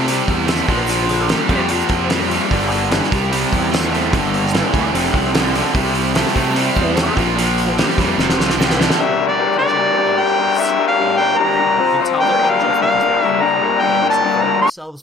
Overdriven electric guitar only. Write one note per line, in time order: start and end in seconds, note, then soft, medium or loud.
0.09 0.45 C3 medium
0.09 0.45 G3 medium
0.48 0.67 C3 medium
0.48 0.67 A3 medium
0.69 0.87 A#2 medium
0.69 0.87 F3 medium
0.88 1.25 A#2 medium
0.88 1.25 F3 medium
1.30 1.48 A#2 medium
1.30 1.48 G3 loud
1.49 1.68 A#2 medium
1.49 1.68 G3 medium
1.69 2.06 A#2 medium
1.69 2.06 F3 medium
2.09 2.28 A#2 medium
2.09 2.28 G3 medium
2.29 2.48 A#2 medium
2.29 2.48 G3 medium
2.50 2.87 G2 medium
2.50 2.87 D3 medium
2.91 3.09 G2 medium
2.91 3.09 E3 medium
3.12 3.30 C3 medium
3.12 3.30 G3 medium
3.31 3.68 C3 medium
3.31 3.68 G3 medium
3.72 3.90 C3 medium
3.72 3.91 A3 medium
3.93 4.11 C3 medium
3.93 4.11 A3 medium
4.13 4.49 G2 medium
4.13 4.50 D3 medium
4.54 4.72 G2 medium
4.54 4.72 E3 medium
4.73 4.91 G2 medium
4.73 4.92 E3 medium
4.94 5.30 F2 medium
4.94 5.30 C3 loud
5.33 5.52 F2 medium
5.33 5.52 D3 medium
5.54 5.72 F2 medium
5.54 5.72 D3 medium
5.74 6.11 C3 medium
5.74 6.11 G3 medium
6.15 6.33 C3 medium
6.15 6.33 A3 medium
6.34 6.53 C3 medium
6.34 6.53 A3 medium
6.55 6.92 C3 medium
6.55 6.92 G3 medium
6.97 7.15 C3 medium
6.97 7.15 A3 medium
7.16 7.34 A#2 medium
7.16 7.35 F3 medium
7.36 7.73 A#2 medium
7.36 7.73 F3 medium
7.78 7.96 A#2 medium
7.78 7.96 G3 medium
7.98 8.16 A#2 medium
7.98 8.16 G3 medium
8.19 8.54 F2 medium
8.19 8.55 C3 medium
8.60 8.77 F2 medium
8.60 8.77 D3 medium
8.80 8.97 F2 medium
8.80 8.97 D3 medium
9.00 9.18 G3 loud
9.00 9.19 D4 loud
9.00 9.19 G4 loud
9.00 9.19 A#4 loud
9.18 9.38 G3 medium
9.18 9.38 D4 medium
9.18 9.39 G4 medium
9.18 9.40 A#4 loud
9.39 9.57 G3 medium
9.39 9.57 D4 medium
9.39 9.58 G4 loud
9.39 9.59 A#4 medium
9.58 9.77 G3 loud
9.58 9.78 D4 loud
9.58 9.78 G4 loud
9.58 9.78 A#4 loud
9.78 9.97 G3 medium
9.78 9.97 D4 medium
9.78 9.97 G4 medium
9.78 9.99 A#4 loud
9.98 10.17 G3 medium
9.98 10.17 D4 medium
9.98 10.18 G4 loud
9.98 10.18 A#4 medium
10.18 10.38 G3 medium
10.18 10.38 D4 medium
10.18 10.39 G4 loud
10.18 10.39 A#4 loud
10.39 10.57 G3 medium
10.39 10.57 D4 loud
10.39 10.59 G4 loud
10.39 10.59 A#4 loud
10.59 10.77 G3 loud
10.59 10.78 D4 loud
10.59 10.78 G4 loud
10.59 10.79 A#4 loud
10.78 10.98 G3 medium
10.78 10.99 D4 loud
10.78 10.99 G4 medium
10.78 11.00 A#4 loud
11.00 11.18 G3 medium
11.00 11.18 D4 loud
11.00 11.18 G4 medium
11.00 11.19 A#4 medium
11.19 11.38 G3 loud
11.19 11.39 D4 loud
11.19 11.39 G4 loud
11.19 11.39 A#4 loud
11.40 11.58 G3 medium
11.40 11.58 D4 loud
11.40 11.59 G4 loud
11.40 11.59 A#4 medium
11.59 11.79 G3 medium
11.59 11.79 D4 medium
11.59 11.79 G4 medium
11.59 11.79 A#4 medium
11.79 11.99 F3 medium
11.79 11.99 C4 loud
11.79 11.99 F4 loud
11.79 11.99 C5 loud
12.00 12.19 F3 loud
12.00 12.20 C4 loud
12.00 12.20 F4 loud
12.00 12.20 C5 loud
12.21 12.40 G2 loud
12.21 12.40 D3 loud
12.21 12.41 G3 loud
12.21 12.42 A#3 loud
12.21 12.42 D4 loud
12.21 12.43 A#4 loud
12.40 12.60 G2 loud
12.40 12.61 D3 loud
12.40 12.62 G3 medium
12.40 12.62 A#3 loud
12.40 12.62 D4 medium
12.40 12.62 A#4 loud
12.62 12.79 G2 medium
12.62 12.80 D3 loud
12.62 12.80 G3 loud
12.62 12.81 A#3 loud
12.62 12.81 D4 loud
12.62 12.81 A#4 loud
12.80 13.00 G2 loud
12.80 13.00 D3 loud
12.80 13.00 G3 loud
12.80 13.01 A#3 loud
12.80 13.02 D4 loud
12.80 13.02 A#4 loud
13.01 13.21 G2 medium
13.01 13.21 D3 medium
13.01 13.22 G3 medium
13.01 13.22 A#3 loud
13.01 13.22 D4 loud
13.01 13.23 A#4 loud
13.22 13.40 G2 medium
13.22 13.41 D3 medium
13.22 13.41 G3 medium
13.22 13.42 A#3 medium
13.22 13.42 D4 medium
13.22 13.42 A#4 medium
13.41 13.61 G2 medium
13.41 13.62 D3 loud
13.41 13.62 G3 loud
13.41 13.63 A#3 loud
13.41 13.63 D4 loud
13.41 13.63 A#4 loud
13.62 13.81 G2 medium
13.62 13.82 D3 medium
13.62 13.82 G3 medium
13.62 13.82 A#3 loud
13.62 13.82 D4 loud
13.62 13.83 A#4 loud
13.82 14.01 G2 loud
13.82 14.01 D3 loud
13.82 14.01 G3 loud
13.82 14.02 A#3 loud
13.82 14.02 D4 loud
13.82 14.03 A#4 loud
14.02 14.21 G2 medium
14.02 14.23 D3 medium
14.02 14.23 G3 medium
14.02 14.24 A#3 medium
14.02 14.24 D4 loud
14.02 14.24 A#4 loud
14.23 14.42 G2 medium
14.23 14.42 D3 medium
14.23 14.43 G3 loud
14.23 14.43 A#3 loud
14.23 14.44 D4 loud
14.23 14.44 A#4 loud
14.44 14.61 G2 loud
14.44 14.62 D3 loud
14.44 14.63 G3 loud
14.44 14.63 A#3 loud
14.44 14.64 D4 loud
14.44 14.64 A#4 loud
14.62 14.70 G2 medium
14.62 14.70 D3 medium
14.62 14.70 G3 medium
14.62 14.70 A#3 medium
14.62 14.70 D4 loud
14.62 14.70 A#4 medium